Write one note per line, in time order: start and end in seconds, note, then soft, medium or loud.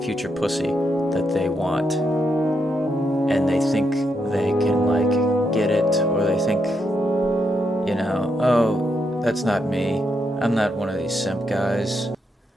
0.00 1.26 B3 medium
0.00 0.24 F#4 medium
0.24 1.53 E3 medium
0.24 1.52 C#4 medium
0.24 1.15 G#4 loud
1.14 1.56 B4 medium
1.56 2.89 D#3 medium
1.56 2.02 D#4 medium
1.56 2.90 D#4 medium
1.56 2.85 F#4 loud
2.00 2.45 A#3 medium
2.44 2.88 C4 medium
2.87 4.15 C#3 medium
2.87 4.15 C#4 medium
2.87 3.32 E4 medium
3.31 3.74 D#4 medium
3.73 4.15 C#4 medium
4.15 5.49 G#2 medium
4.15 5.48 B3 medium
4.15 5.49 B3 medium
4.15 5.05 G#4 loud
5.03 5.48 B4 loud
5.47 6.81 E3 medium
5.47 6.81 G#3 medium
5.47 6.79 C#4 medium
5.47 6.36 C#5 loud
6.35 6.78 E4 medium
6.79 8.12 F#3 medium
6.79 8.11 A3 medium
6.79 7.81 C#4 medium
6.79 7.67 G#4 loud
7.65 8.11 A4 medium
8.09 9.26 D#3 medium
8.09 9.44 B3 medium
8.09 9.39 B3 medium
8.09 8.55 B4 medium
8.54 9.44 F#4 medium
9.43 10.58 C#3 medium
9.43 10.60 A3 medium
9.43 12.15 C#4 medium
9.43 10.43 G#4 medium
10.42 10.94 A4 medium
10.91 12.15 B2 medium
10.91 12.15 A3 soft
10.91 11.27 B4 medium
11.42 11.95 G#4 medium
11.94 12.15 F#4 soft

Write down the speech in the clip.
future pussy that they want. And they think they can like get it or they think you know oh that's not me. I'm not one of these simp guys.